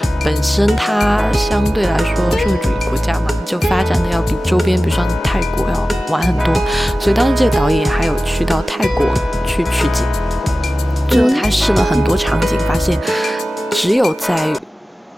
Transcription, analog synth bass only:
0.03 0.78 C#2 loud
1.01 1.44 G#1 medium
1.51 1.74 C#2 medium
1.83 2.33 G#1 loud
2.31 2.56 C#2 loud
2.64 3.39 A1 loud
3.62 4.05 E2 medium
4.12 4.35 A1 medium
4.44 4.94 E2 loud
4.92 5.17 A1 loud
5.25 6.00 E1 loud
6.22 6.65 B1 medium
6.72 6.96 E1 medium
7.05 7.54 B1 medium
7.53 7.78 E1 loud
7.85 8.61 E1 loud
8.83 9.26 B1 medium
9.33 9.57 E1 medium
9.66 10.14 B1 loud
10.13 10.38 E1 loud
10.46 11.22 C#2 loud
11.44 11.87 G#1 medium
11.94 12.18 C#2 medium
12.26 12.76 G#1 loud
12.75 12.99 C#2 loud

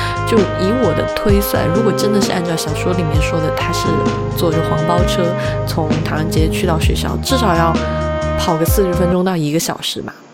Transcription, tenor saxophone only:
0.00 0.39 F4 loud
0.38 1.31 D#4 loud
1.30 2.24 C4 loud
2.22 2.68 A#3 medium
2.68 3.16 A#3 medium
3.14 3.62 C4 loud
3.61 4.27 F4 loud
4.53 6.33 D#4 loud
7.30 7.77 F4 loud
7.76 8.67 D#4 loud
8.68 9.13 C4 loud

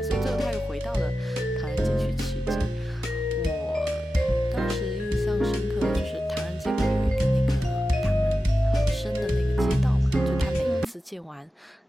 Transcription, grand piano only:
0.11 0.36 G3 medium
0.11 0.36 B3 soft
0.11 0.36 F#4 soft
0.11 0.37 A4 medium
1.78 2.03 G#3 medium
1.78 2.03 D#4 soft
1.78 2.03 F4 soft
1.78 2.03 C5 medium
2.47 2.59 G#3 medium
2.47 2.60 D4 medium
2.47 2.60 G4 medium
2.47 2.60 C5 medium
4.57 4.69 G3 medium
4.57 4.69 D#4 medium
4.57 4.69 F4 medium
4.57 4.69 C5 medium
5.40 5.52 G#3 medium
5.40 5.53 C#4 medium
5.40 5.53 F4 medium
5.40 5.53 A#4 medium
5.81 5.94 G3 medium
5.81 5.94 C#4 medium
5.81 5.94 D#4 medium
5.81 5.94 A#4 medium
6.65 6.77 G#3 medium
6.65 6.78 C4 medium
6.65 6.78 G4 medium
6.65 6.78 A#4 medium
6.79 7.04 G#3 medium
6.79 7.05 C4 medium
6.79 7.05 G4 soft
6.79 7.05 A#4 medium
9.58 9.70 F#3 medium
9.58 9.70 C4 medium
9.58 9.70 E4 medium
9.58 9.70 G#4 medium
10.13 10.38 F3 medium
10.13 10.39 C4 medium
10.13 10.39 C#4 medium
10.13 10.39 G#4 medium

